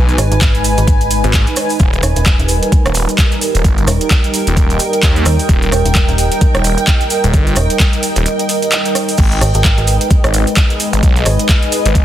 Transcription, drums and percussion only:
0.09 closed hi-hat, maracas
0.18 cross-stick, open hi-hat, maracas
0.32 closed hi-hat, maracas
0.41 kick, clap, closed hi-hat, maracas
0.55 closed hi-hat, maracas
0.64 open hi-hat, maracas
0.77 closed hi-hat, maracas
0.88 kick, closed hi-hat, maracas
1.01 closed hi-hat, maracas
1.11 open hi-hat, maracas
1.24 closed hi-hat, maracas
1.33 kick, clap, closed hi-hat, maracas
1.47 closed hi-hat, maracas
1.56 cross-stick, open hi-hat, maracas
1.69 open hi-hat, maracas
1.79 kick, closed hi-hat, maracas
1.93 closed hi-hat, maracas
2.03 cross-stick, open hi-hat, maracas
2.16 closed hi-hat, maracas
2.26 kick, clap, closed hi-hat, maracas
2.39 closed hi-hat, maracas
2.48 open hi-hat, maracas
2.63 closed hi-hat, maracas
2.72 kick, closed hi-hat, maracas
2.86 cross-stick, closed hi-hat, maracas
2.94 open hi-hat, maracas
3.09 closed hi-hat, maracas
3.18 kick, clap, closed hi-hat, maracas
3.32 closed hi-hat, maracas
3.41 open hi-hat, maracas
3.55 closed hi-hat, maracas
3.64 kick, closed hi-hat, maracas
3.78 closed hi-hat, maracas
3.87 cross-stick, open hi-hat, maracas
4.01 closed hi-hat, maracas
4.11 kick, clap, closed hi-hat, maracas
4.24 closed hi-hat, maracas
4.34 open hi-hat, maracas
4.47 closed hi-hat, maracas
4.57 kick, closed hi-hat, maracas
4.70 closed hi-hat, maracas
4.79 open hi-hat, maracas
4.93 closed hi-hat, maracas
5.03 kick, clap, closed hi-hat, maracas
5.16 closed hi-hat, maracas
5.26 cross-stick, open hi-hat, maracas
5.39 open hi-hat, maracas
5.49 kick, closed hi-hat, maracas
5.62 closed hi-hat, maracas
5.72 cross-stick, open hi-hat, maracas
5.86 closed hi-hat, maracas
5.95 kick, clap, closed hi-hat, maracas
6.09 closed hi-hat, maracas
6.18 open hi-hat, maracas
6.32 closed hi-hat, maracas
6.41 kick, closed hi-hat, maracas
6.55 cross-stick, closed hi-hat, maracas
6.64 open hi-hat, maracas
6.78 closed hi-hat, maracas
6.87 kick, clap, closed hi-hat, maracas
7.01 closed hi-hat, maracas
7.10 open hi-hat, maracas
7.24 closed hi-hat, maracas
7.34 kick, closed hi-hat, maracas
7.47 closed hi-hat, maracas
7.56 cross-stick, open hi-hat, maracas
7.70 closed hi-hat, maracas
7.80 kick, clap, closed hi-hat, maracas
7.93 closed hi-hat, maracas
8.03 open hi-hat, maracas
8.16 closed hi-hat, maracas
8.26 closed hi-hat, maracas
8.39 closed hi-hat, maracas
8.49 open hi-hat, maracas
8.62 closed hi-hat, maracas
8.72 clap, closed hi-hat, maracas
8.85 closed hi-hat, maracas
8.95 cross-stick, open hi-hat, maracas
9.08 open hi-hat, maracas
9.17 kick, closed hi-hat, crash, maracas
9.32 closed hi-hat, maracas
9.41 cross-stick, open hi-hat, maracas
9.54 closed hi-hat, maracas
9.64 kick, clap, closed hi-hat, maracas
9.78 closed hi-hat, maracas
9.87 open hi-hat, maracas
10.01 closed hi-hat, maracas
10.10 kick, closed hi-hat, maracas
10.24 cross-stick, closed hi-hat, maracas
10.34 open hi-hat, maracas
10.47 closed hi-hat, maracas
10.56 kick, clap, closed hi-hat, maracas
10.70 closed hi-hat, maracas
10.80 open hi-hat, maracas
10.93 closed hi-hat, maracas
11.03 kick, closed hi-hat, maracas
11.16 closed hi-hat, maracas
11.26 cross-stick, open hi-hat, maracas
11.39 closed hi-hat, maracas
11.49 kick, clap, closed hi-hat, maracas
11.62 closed hi-hat, maracas
11.72 open hi-hat, maracas
11.86 closed hi-hat, maracas
11.95 kick, closed hi-hat, maracas

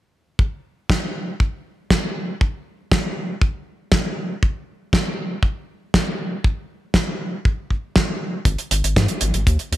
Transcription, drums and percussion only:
0.39 kick
0.90 kick, snare
1.40 kick
1.90 kick, snare
2.41 kick
2.92 kick, snare
3.42 kick
3.92 kick, snare
4.43 kick
4.93 kick, snare
5.43 kick
5.94 kick, snare
6.44 kick
6.94 kick, snare
7.45 kick
7.70 kick
7.96 kick, snare
8.45 kick, closed hi-hat
8.58 closed hi-hat
8.71 closed hi-hat
8.84 closed hi-hat
8.96 kick, snare, closed hi-hat
9.08 closed hi-hat
9.21 closed hi-hat
9.34 closed hi-hat
9.47 kick, closed hi-hat
9.59 closed hi-hat
9.73 closed hi-hat

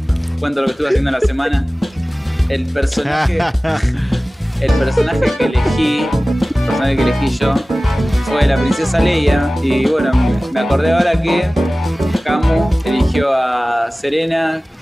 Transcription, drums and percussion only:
0.09 kick, closed hi-hat, muted conga
0.24 closed hi-hat
0.37 closed hi-hat
0.52 closed hi-hat
0.67 snare, high conga
0.81 closed hi-hat
0.95 kick, closed hi-hat
1.09 snare, closed hi-hat
1.24 kick, closed hi-hat, muted conga
1.39 closed hi-hat
1.53 kick, closed hi-hat, muted conga
1.68 closed hi-hat
1.82 snare, high conga
1.97 closed hi-hat, high conga
2.11 closed hi-hat
2.25 snare, closed hi-hat
2.39 kick, closed hi-hat, muted conga
2.54 closed hi-hat
2.68 closed hi-hat, muted conga
2.82 kick, closed hi-hat
2.97 snare, high conga
3.11 closed hi-hat
3.24 kick, closed hi-hat
3.39 closed hi-hat, low conga
3.54 kick, closed hi-hat, muted conga
3.69 closed hi-hat
3.83 kick, closed hi-hat, muted conga, low conga
3.97 closed hi-hat
4.11 snare, high conga
4.26 closed hi-hat, high conga
4.41 closed hi-hat
4.55 snare, closed hi-hat
4.69 kick, crash, muted conga
4.84 closed hi-hat
4.97 closed hi-hat
5.13 closed hi-hat
5.27 snare, high conga
5.41 closed hi-hat
5.54 kick, open hi-hat
5.69 snare, closed hi-hat
5.84 closed hi-hat, muted conga
5.99 closed hi-hat
6.12 closed hi-hat, muted conga, low conga
6.27 closed hi-hat
6.41 snare, high conga
6.55 kick, closed hi-hat, high conga
6.70 closed hi-hat
6.84 snare, closed hi-hat
6.98 closed hi-hat, muted conga
7.13 closed hi-hat
7.26 closed hi-hat, muted conga
7.42 closed hi-hat
7.55 snare, high conga
7.70 closed hi-hat
7.84 kick, open hi-hat
7.98 snare, closed hi-hat, low conga
8.12 kick, closed hi-hat, muted conga
8.27 closed hi-hat
8.41 kick, closed hi-hat, muted conga, low conga
8.56 closed hi-hat
8.70 snare, high conga
8.84 closed hi-hat, high conga
8.99 kick, closed hi-hat
9.14 snare, closed hi-hat
9.27 kick, closed hi-hat, muted conga
9.43 closed hi-hat
9.56 closed hi-hat
9.71 closed hi-hat
9.84 snare, high conga
9.99 closed hi-hat
10.12 kick, open hi-hat
10.27 snare, closed hi-hat
10.41 closed hi-hat, muted conga
10.56 closed hi-hat
10.70 closed hi-hat, muted conga, low conga
10.85 closed hi-hat
10.99 snare, high conga
11.13 kick, closed hi-hat, high conga
11.28 closed hi-hat
11.42 closed hi-hat
11.56 closed hi-hat, muted conga
11.72 closed hi-hat
11.85 closed hi-hat
12.00 closed hi-hat
12.14 snare, high conga
12.29 closed hi-hat
12.43 kick, closed hi-hat
12.57 closed hi-hat, low conga
12.71 kick, closed hi-hat, muted conga
12.86 closed hi-hat
13.00 kick, closed hi-hat, muted conga, low conga
13.15 closed hi-hat

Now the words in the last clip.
cuento lo que estuve haciendo en la semana. El personaje. el personaje que elegí. El personaje que elegí yo fue la princesa Leia. Y bueno, me acordé ahora que Camu eligió a Serena,